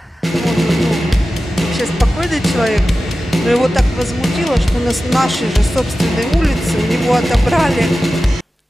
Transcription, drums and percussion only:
0.23 snare
0.34 snare
0.45 snare
0.57 snare
0.69 snare
0.80 snare
0.91 snare
1.13 kick, ride
1.36 ride
1.58 snare, ride
1.79 ride
2.00 kick, ride
2.23 ride
2.44 snare, ride
2.66 ride
2.78 kick
2.89 kick, ride
3.11 ride
3.33 snare, ride
3.56 ride
3.78 kick, ride
4.01 ride
4.24 snare, ride
4.47 ride
4.57 kick
4.68 kick, ride
4.90 ride
5.12 snare, ride
5.34 ride
5.55 kick, ride
5.78 ride
6.00 snare, ride
6.22 ride
6.34 kick
6.45 kick, snare
6.55 snare
6.67 snare
6.78 snare
6.89 snare
7.01 snare
7.12 snare
7.23 snare
7.35 kick, snare
7.46 snare
7.58 snare
7.69 snare
7.80 snare
7.91 snare
8.02 snare
8.13 snare
8.24 kick, crash

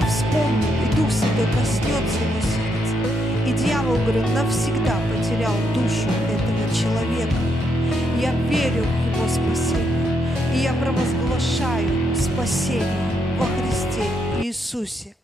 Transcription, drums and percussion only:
0.01 kick, ride, tambourine
0.16 tambourine
0.31 ride, tambourine
0.46 tambourine
0.61 ride, tambourine
0.92 kick, ride, tambourine
1.08 tambourine
1.22 snare, ride
1.38 tambourine
1.52 kick, ride, tambourine
1.69 tambourine
1.82 ride, tambourine
2.13 ride, tambourine
2.30 tambourine
2.43 kick, crash, tambourine
2.76 tambourine
3.04 open hi-hat, tambourine
3.36 tambourine
3.65 snare, open hi-hat, tambourine
3.95 kick, tambourine
4.26 open hi-hat, tambourine
4.86 kick, open hi-hat, tambourine
5.17 tambourine
5.47 open hi-hat, tambourine
5.78 tambourine
6.07 snare, open hi-hat, tambourine
6.37 kick, tambourine
6.55 snare
6.67 open hi-hat, tambourine
7.30 kick, open hi-hat, tambourine
7.60 tambourine
7.91 open hi-hat, tambourine
8.23 tambourine
8.52 snare, open hi-hat, tambourine
8.83 kick, tambourine
9.14 open hi-hat, tambourine
9.75 kick, open hi-hat, tambourine
10.05 tambourine
10.35 open hi-hat, tambourine
10.66 tambourine
10.96 snare, open hi-hat, tambourine
11.27 kick, tambourine
11.43 snare
11.57 open hi-hat, tambourine
11.88 kick, tambourine
12.18 kick, open hi-hat, tambourine
12.49 tambourine
12.79 open hi-hat, tambourine
13.10 tambourine
13.40 snare, open hi-hat, tambourine
13.70 kick, tambourine
14.01 open hi-hat, tambourine

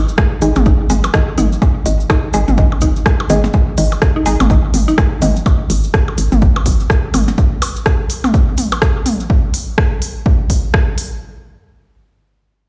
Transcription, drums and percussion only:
0.09 cabasa
0.18 kick, cross-stick, cabasa
0.42 open hi-hat, cabasa
0.56 high tom, cabasa, percussion blips
0.66 kick, cabasa
0.90 open hi-hat, high tom, cabasa
1.04 cabasa, percussion blips
1.14 kick, cross-stick, cabasa
1.38 open hi-hat, high tom, cabasa
1.52 cabasa
1.62 kick, cabasa, percussion blips
1.86 open hi-hat, cabasa
2.00 cabasa
2.10 kick, cross-stick, cabasa, percussion blips
2.33 open hi-hat, cabasa
2.48 high tom, cabasa
2.58 kick, cabasa
2.72 percussion blips
2.81 kick, open hi-hat, cabasa
2.96 cabasa
3.06 kick, cross-stick, cabasa
3.20 percussion blips
3.30 open hi-hat, high tom, cabasa
3.44 percussion blips, cabasa
3.53 kick, cabasa
3.77 open hi-hat, cabasa
3.92 cabasa, percussion blips
4.02 kick, cross-stick, cabasa
4.26 open hi-hat, cabasa
4.40 high tom, cabasa, percussion blips
4.50 kick, cabasa
4.74 open hi-hat, high tom, cabasa
4.88 cabasa
4.98 kick, cross-stick, cabasa, percussion blips
5.22 open hi-hat, high tom, cabasa
5.36 cabasa
5.46 kick, cabasa, percussion blips
5.70 open hi-hat, cabasa
5.84 cabasa
5.94 kick, cross-stick, cabasa
6.08 percussion blips
6.18 open hi-hat, cabasa
6.32 high tom, cabasa
6.42 kick, cabasa
6.56 percussion blips
6.66 kick, open hi-hat, cabasa
6.80 cabasa
6.90 kick, cross-stick, cabasa
7.14 open hi-hat, high tom, cabasa, percussion blips
7.28 percussion blips, cabasa
7.38 kick, cabasa
7.62 open hi-hat, cabasa, percussion blips
7.76 cabasa
7.86 kick, cross-stick, cabasa
8.10 open hi-hat, cabasa
8.24 high tom, cabasa, percussion blips
8.34 kick, cabasa
8.57 open hi-hat, high tom, cabasa
8.72 cabasa, percussion blips
8.82 kick, cross-stick, cabasa
9.06 open hi-hat, high tom, cabasa
9.20 cabasa
9.30 kick
9.54 open hi-hat
9.78 kick, cross-stick
10.02 open hi-hat
10.26 kick
10.50 kick, open hi-hat
10.74 kick, cross-stick
10.98 open hi-hat

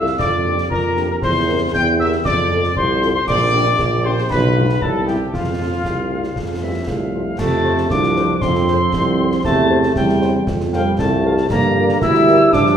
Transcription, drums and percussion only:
0.06 snare
0.19 concert bass drum, snare
0.58 snare
0.71 concert bass drum
0.97 snare
1.22 concert bass drum, snare
1.74 concert bass drum, snare
2.12 snare
2.25 concert bass drum, snare
2.64 snare
2.76 concert bass drum
3.02 snare
3.28 concert bass drum, snare, crash
3.79 concert bass drum, snare
4.18 snare
4.31 concert bass drum, snare
4.69 snare
4.82 concert bass drum
5.08 snare
5.34 concert bass drum, snare
5.85 concert bass drum, snare
6.23 snare
6.36 concert bass drum, snare
6.87 concert bass drum, snare
7.39 concert bass drum, snare, crash
7.78 snare
7.90 concert bass drum, snare
8.03 snare
8.16 snare
8.42 concert bass drum, snare
8.55 snare
8.68 snare
8.93 concert bass drum, snare
9.32 snare
9.44 concert bass drum, snare
9.83 snare
9.96 concert bass drum, snare
10.09 snare
10.22 snare
10.47 concert bass drum, snare
10.60 snare
10.73 snare
10.99 concert bass drum, snare
11.37 snare
11.50 concert bass drum, snare, crash
11.89 snare
12.02 concert bass drum, snare
12.14 snare
12.27 snare
12.53 concert bass drum, snare
12.66 snare

